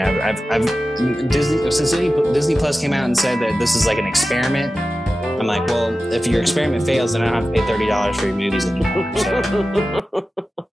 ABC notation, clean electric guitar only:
X:1
M:4/4
L:1/16
Q:1/4=96
K:C
V:1 name="Clean electric guitar"
A4 G4 F6 z2 | z4 E4 E2 G4 F2- | F D2 C8- C3 z2 | E4 z2 G2 A2 G4 F2 |]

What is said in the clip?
I've, I've, I've, Disney since Disney, Disney Plus came out and said that this is like an experiment. Mm. I'm like, well, if your experiment fails, then I don't have to pay thirty dollars for your movies anymore. So,